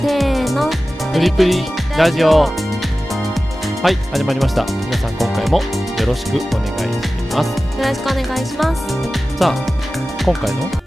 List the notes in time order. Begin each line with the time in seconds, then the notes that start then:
Already playing: G#3 C4 D4 F4 G#4 D5 A#5
0.09 D4, closed hi-hat, cabasa
0.20 C2 G3 A#3 C4 D4 D#4 A#4 D6, kick, closed hi-hat, cabasa
0.35 C4, closed hi-hat, cabasa
0.47 C3 D4, open hi-hat, cabasa
0.61 A#3, muted fingered electric bass stroke, closed hi-hat, cabasa
0.73 C2 C4, kick, clap, closed hi-hat, cabasa
0.88 D4, closed hi-hat, cabasa
0.99 C3 G3 A#3 C4 D4 D#4 G4, open hi-hat, cabasa
1.14 C4, closed hi-hat, cabasa
1.26 C2 A#3, kick, closed hi-hat, cabasa
1.40 C4, clap, closed hi-hat
1.52 C3 D4, open hi-hat, cabasa
1.67 A#3, muted fingered electric bass stroke, closed hi-hat, cabasa
1.78 C2 C4, kick, clap, closed hi-hat, cabasa
1.93 D4, closed hi-hat, cabasa
2.05 C3 A#3, open hi-hat, cabasa
2.19 C4, closed hi-hat, cabasa
2.31 G#1 G#3 A#3 C4 D#4 F4 A#4 F5 C6, kick, closed hi-hat, cabasa
2.45 C4, closed hi-hat, cabasa
2.57 G#2 D#4, open hi-hat, cabasa
2.72 A#3, closed hi-hat, cabasa
2.83 G#1 C4, kick, clap, closed hi-hat, cabasa
2.98 D#4, closed hi-hat
3.09 G#2 G#3 A#3 C4 D#4 F4 G#4, open hi-hat, cabasa
3.24 C4, closed hi-hat, cabasa
3.36 G#1 A#3, kick, closed hi-hat, cabasa
3.50 C4, closed hi-hat
3.62 G#2 D#4, clap, open hi-hat, cabasa
3.77 A#3, closed hi-hat, cabasa
3.89 G#1 C4, kick, clap, closed hi-hat, cabasa
4.03 D#4, closed hi-hat, cabasa
4.15 G#2 A#3, open hi-hat, cabasa
4.29 C4, closed hi-hat, cabasa
4.40 G1 G3 A#3 D4 F4 G4 A#4 F5 A#5, kick, closed hi-hat, cabasa
4.56 D4, closed hi-hat, cabasa
4.68 G2 F4, open hi-hat, cabasa
4.82 A#3, muted fingered electric bass stroke, closed hi-hat, cabasa
4.93 G1 D4, kick, clap, closed hi-hat, cabasa
5.08 F4, closed hi-hat, cabasa
5.19 G2 G3 A#3 D4 F4 G4, open hi-hat, cabasa
5.35 D4, closed hi-hat, cabasa
5.46 G1 A#3, kick, closed hi-hat, cabasa
5.60 D4, clap, closed hi-hat
5.73 G2 F4, open hi-hat, cabasa
5.87 A#3, muted fingered electric bass stroke, closed hi-hat, cabasa
5.99 G1 D4, kick, clap, closed hi-hat, cabasa
6.14 F4, closed hi-hat, cabasa
6.25 G2 A#3, open hi-hat, cabasa
6.40 D4, closed hi-hat, cabasa
6.51 A#1 G#3 A#3 C4 D4 F4 G#4 A#4 D5, kick, closed hi-hat, cabasa
6.66 D4, closed hi-hat, cabasa
6.78 A#2 F4, open hi-hat, cabasa
6.93 A#3, closed hi-hat, cabasa
7.04 A#1 A#3, kick, clap, closed hi-hat, cabasa
7.19 F4, closed hi-hat
7.30 A#2 G#3 A#3 C4 D4 F4 G#4, open hi-hat, cabasa
7.45 D4, closed hi-hat, cabasa
7.57 A#1 A#3, kick, closed hi-hat, cabasa
7.72 D4, closed hi-hat
7.83 A#2 F4, finger snap, clap, open hi-hat, cabasa
7.98 A#3, closed hi-hat, cabasa
8.09 A#1 A#3, kick, clap, closed hi-hat, cabasa
8.24 F4, finger snap, closed hi-hat, cabasa
8.36 A#2 A#3, open hi-hat, cabasa
8.51 D4, closed hi-hat, cabasa
8.62 C2 G3 A#3 C4 D4 D#4 A#4 D6, kick, closed hi-hat, cabasa
8.77 C4, closed hi-hat, cabasa
8.89 C3 D4, open hi-hat, cabasa
9.03 A#3, muted fingered electric bass stroke, closed hi-hat, cabasa
9.15 C2 A#3, kick, clap, closed hi-hat, cabasa
9.30 D4, closed hi-hat, cabasa
9.41 C3 G3 A#3 C4 D4 D#4 G4, open hi-hat, cabasa
9.56 C4, closed hi-hat, cabasa
9.68 C2 A#3, kick, closed hi-hat, cabasa
9.82 C4, clap, closed hi-hat
9.94 C3 D4, finger snap, open hi-hat, cabasa
10.09 A#3, muted fingered electric bass stroke, closed hi-hat, cabasa
10.20 C2 A#3, kick, clap, closed hi-hat, cabasa
10.35 D4, finger snap, closed hi-hat, cabasa
10.47 C3 A#3, open hi-hat, cabasa
10.61 C4, closed hi-hat, cabasa
10.72 G#1 G#3 A#3 C4 D#4 F4 A#4 F5 C6, kick, closed hi-hat, cabasa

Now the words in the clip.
せーの。プリプリラジオ。はい始まりました。皆さん今回もよろしくお願いします。よろしくお願いします。さあ今回の